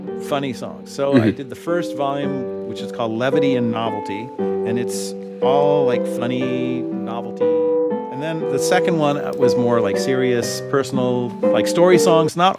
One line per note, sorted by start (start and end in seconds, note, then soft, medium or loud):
0.02 2.17 G2 soft
0.02 2.18 G3 soft
0.02 2.19 A#3 soft
0.07 1.64 G4 soft
1.67 2.20 D#4 soft
1.67 2.21 C5 medium
2.22 2.76 G2 soft
2.22 3.29 G4 soft
2.22 3.28 D5 medium
2.77 3.28 G3 soft
2.77 3.29 B3 soft
3.31 3.84 F#2 soft
3.31 3.83 D4 medium
3.31 3.84 B4 medium
3.86 4.36 C4 soft
3.86 4.35 D4 soft
3.86 4.37 A4 medium
4.38 4.89 G2 medium
4.38 4.91 B3 medium
4.38 5.38 G4 medium
4.92 5.41 G3 soft
4.92 5.41 B3 soft
5.42 5.91 G3 soft
5.42 5.92 B3 soft
5.42 5.89 D4 medium
5.42 5.90 B4 medium
5.92 6.37 G3 soft
5.92 6.38 B3 soft
5.92 6.38 E4 soft
5.92 6.39 C5 medium
6.41 6.89 E3 medium
6.41 7.36 G4 soft
6.41 7.36 D5 medium
6.91 7.36 G3 soft
6.91 7.37 B3 soft
7.40 7.89 D#3 medium
7.40 7.87 D#4 medium
7.40 7.88 B4 medium
7.90 8.37 A3 soft
7.90 8.37 B3 soft
7.90 8.38 C4 medium
7.90 8.39 A4 medium
8.41 8.90 E3 medium
8.41 8.90 B3 medium
8.41 9.38 G4 medium
8.90 9.41 G3 soft
8.90 9.41 B3 medium
9.42 9.92 G3 soft
9.42 9.92 B3 soft
9.42 9.90 E4 medium
9.42 9.90 B4 medium
9.93 10.39 G3 soft
9.93 10.39 B3 medium
9.93 10.40 F#4 medium
9.93 10.41 D5 medium
10.42 10.91 C3 medium
10.42 11.38 G4 medium
10.42 11.38 D#5 medium
10.93 11.41 G3 medium
10.93 11.41 A3 medium
11.42 11.91 G3 soft
11.42 11.92 A3 medium
11.42 11.89 D#4 medium
11.42 11.90 C5 medium
11.92 12.29 G3 soft
11.92 12.29 A3 medium
11.92 12.29 D4 medium
11.92 12.29 A#4 medium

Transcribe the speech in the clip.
funny songs. So I Mhm. did the first volume, which is called Levity and Novelty, and it's all like funny novelty. And then the second one uh, was more like serious, personal, like story songs, not